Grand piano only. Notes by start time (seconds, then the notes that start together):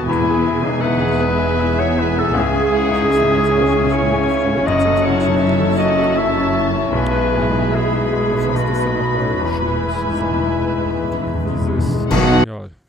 0.09 E2
0.30 G#4
0.46 E4
0.65 D#4
0.83 E4
1.01 G#4
1.20 B3
1.39 G#4
1.60 E4
1.79 B3
1.96 E4
2.17 B3
2.34 C#2
2.53 G#4
2.72 E4
2.91 D#4
3.09 E4
3.31 G#4
3.52 C#4
3.72 G#4
3.91 E4
4.12 C#4
4.30 E4
4.50 C#4
4.67 F#2
4.84 A4
5.03 E4
5.21 D#4
5.41 E4
5.59 A4
5.79 C#4
5.99 A4
6.16 E4
6.37 C#4
6.54 E4
6.73 C#4
6.92 B1
7.12 B4
7.33 E4
7.51 D#4
7.72 E4
7.93 B4
8.12 G#3
8.34 B4
8.54 B1
8.74 B4
8.95 D#4
9.18 C#4
9.40 E2
9.65 B4
9.89 E4
10.12 D#4
10.33 E4
10.56 B4
10.79 G#3
10.99 B4
11.22 E4
11.45 G#3
11.68 E4
11.93 G#3
12.11 B1 B2